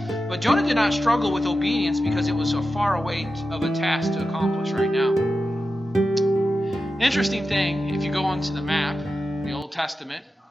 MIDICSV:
0, 0, Header, 1, 2, 480
1, 0, Start_track
1, 0, Tempo, 778210
1, 300, Time_signature, 4, 2, 24, 8
1, 5935, End_track
2, 0, Start_track
2, 0, Title_t, "Nylon-string guitar"
2, 0, Program_c, 0, 24
2, 0, Note_on_c, 0, 45, 59
2, 0, Note_on_c, 0, 57, 50
2, 0, Note_on_c, 0, 61, 44
2, 0, Note_on_c, 0, 64, 43
2, 57, Note_on_c, 0, 69, 83
2, 275, Note_off_c, 0, 57, 0
2, 275, Note_off_c, 0, 61, 0
2, 275, Note_off_c, 0, 64, 0
2, 294, Note_off_c, 0, 69, 0
2, 296, Note_on_c, 0, 62, 77
2, 300, Note_on_c, 0, 38, 65
2, 302, Note_off_c, 0, 45, 0
2, 545, Note_on_c, 0, 50, 46
2, 773, Note_off_c, 0, 50, 0
2, 781, Note_on_c, 0, 50, 42
2, 1266, Note_on_c, 0, 45, 55
2, 1504, Note_off_c, 0, 50, 0
2, 1511, Note_on_c, 0, 50, 42
2, 1985, Note_off_c, 0, 38, 0
2, 1993, Note_on_c, 0, 38, 58
2, 2230, Note_off_c, 0, 62, 0
2, 2231, Note_on_c, 0, 64, 84
2, 2232, Note_off_c, 0, 45, 0
2, 2233, Note_off_c, 0, 38, 0
2, 2235, Note_off_c, 0, 50, 0
2, 2235, Note_on_c, 0, 52, 74
2, 2480, Note_on_c, 0, 55, 46
2, 2580, Note_off_c, 0, 64, 0
2, 2587, Note_on_c, 0, 64, 83
2, 2711, Note_off_c, 0, 55, 0
2, 2714, Note_on_c, 0, 55, 63
2, 2945, Note_on_c, 0, 67, 82
2, 3183, Note_off_c, 0, 67, 0
2, 3186, Note_on_c, 0, 69, 104
2, 3201, Note_on_c, 0, 46, 59
2, 3431, Note_off_c, 0, 64, 0
2, 3667, Note_off_c, 0, 69, 0
2, 3669, Note_on_c, 0, 67, 83
2, 3673, Note_off_c, 0, 55, 0
2, 3676, Note_on_c, 0, 55, 56
2, 3920, Note_on_c, 0, 64, 41
2, 4125, Note_off_c, 0, 52, 0
2, 4127, Note_off_c, 0, 46, 0
2, 4127, Note_off_c, 0, 64, 0
2, 4151, Note_off_c, 0, 67, 0
2, 4151, Note_on_c, 0, 65, 89
2, 4156, Note_on_c, 0, 38, 69
2, 4169, Note_off_c, 0, 55, 0
2, 4399, Note_on_c, 0, 55, 48
2, 4632, Note_on_c, 0, 50, 62
2, 4867, Note_off_c, 0, 55, 0
2, 4870, Note_on_c, 0, 55, 53
2, 5097, Note_off_c, 0, 38, 0
2, 5104, Note_on_c, 0, 38, 62
2, 5343, Note_off_c, 0, 55, 0
2, 5350, Note_on_c, 0, 55, 51
2, 5576, Note_off_c, 0, 50, 0
2, 5583, Note_on_c, 0, 50, 61
2, 5820, Note_off_c, 0, 65, 0
2, 5822, Note_on_c, 0, 57, 49
2, 5935, Note_off_c, 0, 38, 0
2, 5935, Note_off_c, 0, 50, 0
2, 5935, Note_off_c, 0, 55, 0
2, 5935, Note_off_c, 0, 57, 0
2, 5935, End_track
0, 0, End_of_file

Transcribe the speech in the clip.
but Jonah did not struggle with obedience because it was a far away of a task to accomplish right now. Interesting thing, if you go onto the map, the Old Testament,